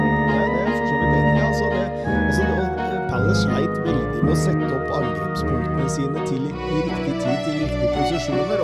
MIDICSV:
0, 0, Header, 1, 13, 480
1, 0, Start_track
1, 0, Key_signature, -6, "minor"
1, 0, Tempo, 355240
1, 1361, Time_signature, 3, 2, 24, 8
1, 4706, Tempo, 382653
1, 8546, Tempo, 353774
1, 11373, End_track
2, 0, Start_track
2, 0, Title_t, "Oboe"
2, 0, Program_c, 0, 68
2, 0, Note_on_c, 0, 82, 78
2, 640, Note_on_c, 0, 83, 75
2, 660, Note_off_c, 0, 82, 0
2, 875, Note_off_c, 0, 83, 0
2, 883, Note_on_c, 0, 82, 85
2, 2392, Note_off_c, 0, 82, 0
2, 2761, Note_on_c, 0, 80, 78
2, 3487, Note_on_c, 0, 78, 62
2, 3508, Note_off_c, 0, 80, 0
2, 3733, Note_off_c, 0, 78, 0
2, 3741, Note_on_c, 0, 78, 66
2, 4202, Note_off_c, 0, 78, 0
2, 4210, Note_on_c, 0, 77, 61
2, 4698, Note_on_c, 0, 75, 57
2, 4717, Note_off_c, 0, 77, 0
2, 5179, Note_off_c, 0, 75, 0
2, 5186, Note_on_c, 0, 74, 55
2, 5645, Note_on_c, 0, 75, 58
2, 5664, Note_off_c, 0, 74, 0
2, 8320, Note_off_c, 0, 75, 0
2, 11373, End_track
3, 0, Start_track
3, 0, Title_t, "Flute section"
3, 0, Program_c, 1, 73
3, 0, Note_on_c, 1, 74, 67
3, 640, Note_off_c, 1, 74, 0
3, 646, Note_on_c, 1, 75, 59
3, 893, Note_off_c, 1, 75, 0
3, 897, Note_on_c, 1, 74, 63
3, 2747, Note_off_c, 1, 74, 0
3, 2773, Note_on_c, 1, 71, 60
3, 3486, Note_off_c, 1, 71, 0
3, 3517, Note_on_c, 1, 70, 44
3, 3733, Note_off_c, 1, 70, 0
3, 3749, Note_on_c, 1, 70, 51
3, 4211, Note_off_c, 1, 70, 0
3, 4228, Note_on_c, 1, 68, 53
3, 4708, Note_off_c, 1, 68, 0
3, 4711, Note_on_c, 1, 66, 47
3, 5185, Note_off_c, 1, 66, 0
3, 5192, Note_on_c, 1, 65, 45
3, 5639, Note_on_c, 1, 66, 44
3, 5648, Note_off_c, 1, 65, 0
3, 8318, Note_off_c, 1, 66, 0
3, 11373, End_track
4, 0, Start_track
4, 0, Title_t, "Clarinet"
4, 0, Program_c, 2, 71
4, 0, Note_on_c, 2, 68, 53
4, 2729, Note_off_c, 2, 68, 0
4, 2786, Note_on_c, 2, 66, 45
4, 3986, Note_off_c, 2, 66, 0
4, 4216, Note_on_c, 2, 68, 46
4, 6031, Note_off_c, 2, 68, 0
4, 6116, Note_on_c, 2, 70, 53
4, 6377, Note_on_c, 2, 68, 45
4, 6396, Note_off_c, 2, 70, 0
4, 6615, Note_on_c, 2, 66, 49
4, 6634, Note_off_c, 2, 68, 0
4, 6859, Note_off_c, 2, 66, 0
4, 6866, Note_on_c, 2, 70, 46
4, 7110, Note_on_c, 2, 68, 47
4, 7129, Note_off_c, 2, 70, 0
4, 7327, Note_off_c, 2, 68, 0
4, 7335, Note_on_c, 2, 66, 40
4, 7588, Note_on_c, 2, 70, 45
4, 7607, Note_off_c, 2, 66, 0
4, 7840, Note_on_c, 2, 68, 45
4, 7858, Note_off_c, 2, 70, 0
4, 8078, Note_off_c, 2, 68, 0
4, 8086, Note_on_c, 2, 66, 48
4, 8316, Note_on_c, 2, 70, 44
4, 8335, Note_off_c, 2, 66, 0
4, 8543, Note_off_c, 2, 70, 0
4, 11373, End_track
5, 0, Start_track
5, 0, Title_t, "Violin section"
5, 0, Program_c, 3, 48
5, 386, Note_on_c, 3, 68, 46
5, 494, Note_off_c, 3, 68, 0
5, 902, Note_on_c, 3, 68, 48
5, 1010, Note_off_c, 3, 68, 0
5, 1844, Note_on_c, 3, 68, 40
5, 1952, Note_off_c, 3, 68, 0
5, 2328, Note_on_c, 3, 68, 43
5, 2436, Note_off_c, 3, 68, 0
5, 3259, Note_on_c, 3, 66, 42
5, 3367, Note_off_c, 3, 66, 0
5, 3766, Note_on_c, 3, 66, 45
5, 3874, Note_off_c, 3, 66, 0
5, 4717, Note_on_c, 3, 65, 35
5, 4818, Note_off_c, 3, 65, 0
5, 5186, Note_on_c, 3, 65, 39
5, 5286, Note_off_c, 3, 65, 0
5, 6123, Note_on_c, 3, 63, 34
5, 6224, Note_off_c, 3, 63, 0
5, 6634, Note_on_c, 3, 63, 37
5, 6735, Note_off_c, 3, 63, 0
5, 7595, Note_on_c, 3, 63, 33
5, 7695, Note_off_c, 3, 63, 0
5, 8076, Note_on_c, 3, 63, 38
5, 8177, Note_off_c, 3, 63, 0
5, 9022, Note_on_c, 3, 66, 32
5, 9131, Note_off_c, 3, 66, 0
5, 9527, Note_on_c, 3, 66, 39
5, 9636, Note_off_c, 3, 66, 0
5, 10478, Note_on_c, 3, 66, 36
5, 10586, Note_off_c, 3, 66, 0
5, 10955, Note_on_c, 3, 66, 39
5, 11064, Note_off_c, 3, 66, 0
5, 11373, End_track
6, 0, Start_track
6, 0, Title_t, "Violin section"
6, 0, Program_c, 4, 48
6, 378, Note_on_c, 4, 65, 49
6, 486, Note_off_c, 4, 65, 0
6, 899, Note_on_c, 4, 65, 44
6, 1008, Note_off_c, 4, 65, 0
6, 1829, Note_on_c, 4, 65, 45
6, 1937, Note_off_c, 4, 65, 0
6, 2298, Note_on_c, 4, 65, 45
6, 2406, Note_off_c, 4, 65, 0
6, 3253, Note_on_c, 4, 63, 37
6, 3361, Note_off_c, 4, 63, 0
6, 3743, Note_on_c, 4, 63, 37
6, 3851, Note_off_c, 4, 63, 0
6, 4695, Note_on_c, 4, 59, 38
6, 4796, Note_off_c, 4, 59, 0
6, 5180, Note_on_c, 4, 59, 35
6, 5280, Note_off_c, 4, 59, 0
6, 6142, Note_on_c, 4, 58, 32
6, 6242, Note_off_c, 4, 58, 0
6, 6640, Note_on_c, 4, 58, 38
6, 6740, Note_off_c, 4, 58, 0
6, 7586, Note_on_c, 4, 58, 33
6, 7687, Note_off_c, 4, 58, 0
6, 8062, Note_on_c, 4, 58, 34
6, 8162, Note_off_c, 4, 58, 0
6, 8533, Note_on_c, 4, 71, 51
6, 9215, Note_off_c, 4, 71, 0
6, 9254, Note_on_c, 4, 74, 52
6, 9506, Note_off_c, 4, 74, 0
6, 9507, Note_on_c, 4, 76, 58
6, 9977, Note_on_c, 4, 74, 62
6, 9982, Note_off_c, 4, 76, 0
6, 10438, Note_on_c, 4, 78, 58
6, 10458, Note_off_c, 4, 74, 0
6, 10696, Note_off_c, 4, 78, 0
6, 10696, Note_on_c, 4, 76, 55
6, 10935, Note_on_c, 4, 74, 58
6, 10942, Note_off_c, 4, 76, 0
6, 11373, Note_off_c, 4, 74, 0
6, 11373, End_track
7, 0, Start_track
7, 0, Title_t, "Harp"
7, 0, Program_c, 5, 46
7, 0, Note_on_c, 5, 50, 54
7, 0, Note_on_c, 5, 58, 43
7, 0, Note_on_c, 5, 70, 45
7, 144, Note_on_c, 5, 65, 42
7, 387, Note_on_c, 5, 56, 45
7, 627, Note_off_c, 5, 65, 0
7, 643, Note_on_c, 5, 65, 41
7, 890, Note_on_c, 5, 62, 37
7, 1114, Note_off_c, 5, 65, 0
7, 1130, Note_on_c, 5, 65, 43
7, 1348, Note_off_c, 5, 50, 0
7, 1364, Note_on_c, 5, 50, 55
7, 1573, Note_off_c, 5, 56, 0
7, 1589, Note_on_c, 5, 56, 35
7, 1817, Note_off_c, 5, 62, 0
7, 1833, Note_on_c, 5, 62, 41
7, 2072, Note_off_c, 5, 65, 0
7, 2088, Note_on_c, 5, 65, 45
7, 2311, Note_off_c, 5, 62, 0
7, 2327, Note_on_c, 5, 62, 35
7, 2548, Note_off_c, 5, 65, 0
7, 2564, Note_on_c, 5, 65, 42
7, 2780, Note_on_c, 5, 51, 51
7, 2798, Note_off_c, 5, 56, 0
7, 2800, Note_off_c, 5, 50, 0
7, 2801, Note_off_c, 5, 62, 0
7, 2803, Note_off_c, 5, 65, 0
7, 3010, Note_on_c, 5, 66, 38
7, 3251, Note_on_c, 5, 54, 37
7, 3481, Note_off_c, 5, 66, 0
7, 3498, Note_on_c, 5, 66, 39
7, 3738, Note_on_c, 5, 63, 36
7, 3972, Note_off_c, 5, 66, 0
7, 3988, Note_on_c, 5, 66, 37
7, 4215, Note_on_c, 5, 44, 45
7, 4234, Note_off_c, 5, 63, 0
7, 4237, Note_off_c, 5, 54, 0
7, 4238, Note_off_c, 5, 66, 0
7, 4239, Note_off_c, 5, 51, 0
7, 4239, Note_off_c, 5, 70, 0
7, 4241, Note_off_c, 5, 58, 0
7, 4445, Note_on_c, 5, 65, 34
7, 4698, Note_on_c, 5, 56, 34
7, 4933, Note_off_c, 5, 65, 0
7, 4948, Note_on_c, 5, 65, 35
7, 5185, Note_on_c, 5, 46, 43
7, 5198, Note_off_c, 5, 44, 0
7, 5407, Note_off_c, 5, 65, 0
7, 5422, Note_on_c, 5, 65, 31
7, 5429, Note_on_c, 5, 71, 35
7, 5656, Note_on_c, 5, 51, 42
7, 5657, Note_off_c, 5, 56, 0
7, 5662, Note_off_c, 5, 46, 0
7, 5663, Note_off_c, 5, 65, 0
7, 5667, Note_off_c, 5, 71, 0
7, 5884, Note_on_c, 5, 70, 32
7, 6131, Note_on_c, 5, 63, 30
7, 6364, Note_off_c, 5, 70, 0
7, 6379, Note_on_c, 5, 70, 30
7, 6627, Note_on_c, 5, 54, 29
7, 6861, Note_off_c, 5, 70, 0
7, 6876, Note_on_c, 5, 70, 33
7, 7096, Note_off_c, 5, 51, 0
7, 7111, Note_on_c, 5, 51, 42
7, 7319, Note_off_c, 5, 63, 0
7, 7334, Note_on_c, 5, 63, 28
7, 7566, Note_off_c, 5, 54, 0
7, 7581, Note_on_c, 5, 54, 28
7, 7812, Note_off_c, 5, 70, 0
7, 7827, Note_on_c, 5, 70, 29
7, 8052, Note_off_c, 5, 54, 0
7, 8067, Note_on_c, 5, 54, 28
7, 8298, Note_off_c, 5, 70, 0
7, 8313, Note_on_c, 5, 70, 31
7, 8322, Note_on_c, 5, 47, 40
7, 8360, Note_off_c, 5, 54, 0
7, 8375, Note_on_c, 5, 54, 34
7, 8432, Note_on_c, 5, 62, 33
7, 8491, Note_on_c, 5, 74, 33
7, 8559, Note_off_c, 5, 70, 0
7, 8561, Note_off_c, 5, 63, 0
7, 8566, Note_off_c, 5, 51, 0
7, 11185, Note_on_c, 5, 46, 40
7, 11230, Note_off_c, 5, 54, 0
7, 11246, Note_on_c, 5, 54, 31
7, 11310, Note_on_c, 5, 64, 32
7, 11318, Note_off_c, 5, 47, 0
7, 11373, Note_off_c, 5, 46, 0
7, 11373, Note_off_c, 5, 54, 0
7, 11373, Note_off_c, 5, 62, 0
7, 11373, Note_off_c, 5, 64, 0
7, 11373, Note_off_c, 5, 74, 0
7, 11373, End_track
8, 0, Start_track
8, 0, Title_t, "Bassoon"
8, 0, Program_c, 6, 70
8, 0, Note_on_c, 6, 58, 51
8, 2728, Note_off_c, 6, 58, 0
8, 2769, Note_on_c, 6, 58, 49
8, 4224, Note_on_c, 6, 59, 42
8, 4244, Note_off_c, 6, 58, 0
8, 5430, Note_off_c, 6, 59, 0
8, 5643, Note_on_c, 6, 58, 39
8, 8269, Note_off_c, 6, 58, 0
8, 11373, End_track
9, 0, Start_track
9, 0, Title_t, "Viola section"
9, 0, Program_c, 7, 48
9, 373, Note_on_c, 7, 58, 43
9, 481, Note_off_c, 7, 58, 0
9, 884, Note_on_c, 7, 58, 46
9, 992, Note_off_c, 7, 58, 0
9, 1823, Note_on_c, 7, 58, 42
9, 1931, Note_off_c, 7, 58, 0
9, 2308, Note_on_c, 7, 58, 45
9, 2416, Note_off_c, 7, 58, 0
9, 3262, Note_on_c, 7, 58, 39
9, 3370, Note_off_c, 7, 58, 0
9, 3751, Note_on_c, 7, 58, 42
9, 3859, Note_off_c, 7, 58, 0
9, 4695, Note_on_c, 7, 56, 35
9, 4796, Note_off_c, 7, 56, 0
9, 5189, Note_on_c, 7, 56, 34
9, 5290, Note_off_c, 7, 56, 0
9, 6113, Note_on_c, 7, 54, 34
9, 6213, Note_off_c, 7, 54, 0
9, 6612, Note_on_c, 7, 54, 35
9, 6712, Note_off_c, 7, 54, 0
9, 7581, Note_on_c, 7, 54, 28
9, 7681, Note_off_c, 7, 54, 0
9, 8082, Note_on_c, 7, 54, 33
9, 8182, Note_off_c, 7, 54, 0
9, 9021, Note_on_c, 7, 54, 36
9, 9021, Note_on_c, 7, 62, 35
9, 9129, Note_off_c, 7, 54, 0
9, 9129, Note_off_c, 7, 62, 0
9, 9516, Note_on_c, 7, 54, 36
9, 9518, Note_on_c, 7, 62, 34
9, 9625, Note_off_c, 7, 54, 0
9, 9626, Note_off_c, 7, 62, 0
9, 10455, Note_on_c, 7, 54, 37
9, 10459, Note_on_c, 7, 62, 38
9, 10564, Note_off_c, 7, 54, 0
9, 10567, Note_off_c, 7, 62, 0
9, 10960, Note_on_c, 7, 62, 38
9, 10966, Note_on_c, 7, 54, 39
9, 11069, Note_off_c, 7, 62, 0
9, 11074, Note_off_c, 7, 54, 0
9, 11373, End_track
10, 0, Start_track
10, 0, Title_t, "French horn section"
10, 0, Program_c, 8, 60
10, 0, Note_on_c, 8, 58, 70
10, 433, Note_off_c, 8, 58, 0
10, 645, Note_on_c, 8, 59, 63
10, 756, Note_off_c, 8, 59, 0
10, 898, Note_on_c, 8, 58, 67
10, 2747, Note_off_c, 8, 58, 0
10, 2764, Note_on_c, 8, 56, 68
10, 3481, Note_off_c, 8, 56, 0
10, 3505, Note_on_c, 8, 54, 52
10, 3750, Note_off_c, 8, 54, 0
10, 3765, Note_on_c, 8, 54, 51
10, 4220, Note_off_c, 8, 54, 0
10, 4222, Note_on_c, 8, 53, 53
10, 4705, Note_off_c, 8, 53, 0
10, 4712, Note_on_c, 8, 51, 45
10, 5174, Note_on_c, 8, 50, 46
10, 5176, Note_off_c, 8, 51, 0
10, 5637, Note_on_c, 8, 51, 49
10, 5638, Note_off_c, 8, 50, 0
10, 8266, Note_off_c, 8, 51, 0
10, 11373, End_track
11, 0, Start_track
11, 0, Title_t, "Cello section"
11, 0, Program_c, 10, 48
11, 0, Note_on_c, 10, 38, 59
11, 307, Note_off_c, 10, 38, 0
11, 1367, Note_on_c, 10, 38, 59
11, 1755, Note_off_c, 10, 38, 0
11, 2784, Note_on_c, 10, 39, 56
11, 3175, Note_off_c, 10, 39, 0
11, 4235, Note_on_c, 10, 44, 48
11, 4627, Note_off_c, 10, 44, 0
11, 5193, Note_on_c, 10, 46, 44
11, 5572, Note_off_c, 10, 46, 0
11, 5647, Note_on_c, 10, 51, 45
11, 6039, Note_off_c, 10, 51, 0
11, 7118, Note_on_c, 10, 51, 47
11, 7506, Note_off_c, 10, 51, 0
11, 8547, Note_on_c, 10, 66, 44
11, 8993, Note_off_c, 10, 66, 0
11, 9032, Note_on_c, 10, 64, 43
11, 9509, Note_off_c, 10, 64, 0
11, 9529, Note_on_c, 10, 62, 43
11, 10960, Note_off_c, 10, 62, 0
11, 10969, Note_on_c, 10, 66, 48
11, 11373, Note_off_c, 10, 66, 0
11, 11373, End_track
12, 0, Start_track
12, 0, Title_t, "Timpani"
12, 0, Program_c, 11, 47
12, 2789, Note_on_c, 11, 51, 58
12, 3458, Note_off_c, 11, 51, 0
12, 5636, Note_on_c, 11, 51, 53
12, 6323, Note_off_c, 11, 51, 0
12, 11373, End_track
13, 0, Start_track
13, 0, Title_t, "Double bass section"
13, 0, Program_c, 12, 48
13, 0, Note_on_c, 12, 38, 68
13, 310, Note_off_c, 12, 38, 0
13, 1372, Note_on_c, 12, 38, 57
13, 1757, Note_off_c, 12, 38, 0
13, 2770, Note_on_c, 12, 39, 56
13, 3167, Note_off_c, 12, 39, 0
13, 4220, Note_on_c, 12, 32, 53
13, 4619, Note_off_c, 12, 32, 0
13, 5195, Note_on_c, 12, 34, 45
13, 5574, Note_off_c, 12, 34, 0
13, 5644, Note_on_c, 12, 39, 46
13, 6038, Note_off_c, 12, 39, 0
13, 7102, Note_on_c, 12, 39, 50
13, 7498, Note_off_c, 12, 39, 0
13, 8530, Note_on_c, 12, 35, 49
13, 8934, Note_off_c, 12, 35, 0
13, 9984, Note_on_c, 12, 35, 48
13, 10380, Note_off_c, 12, 35, 0
13, 11373, End_track
0, 0, End_of_file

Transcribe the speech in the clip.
Det, det er jeg for så vidt enig i. Altså det, altså det, eh, Palace sleit veldig med å sette opp angrepspunktene sine til, i riktig tid, til riktige posisjoner.